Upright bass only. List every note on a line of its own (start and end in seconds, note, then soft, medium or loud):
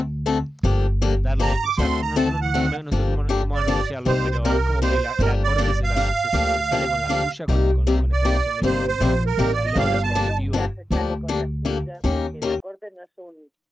0.00 0.41 D2 medium
0.63 1.55 G1 medium
1.78 2.69 D2 medium
2.92 3.83 G1 medium
4.06 4.97 C2 medium
5.19 6.10 G1 medium
6.33 7.25 D2 medium
7.48 8.39 C2 medium
8.62 8.92 G1 medium
9.00 9.33 A#1 medium
9.37 9.70 A1 medium
9.76 10.67 G1 medium
10.91 11.81 D2 medium
12.04 12.60 D#2 medium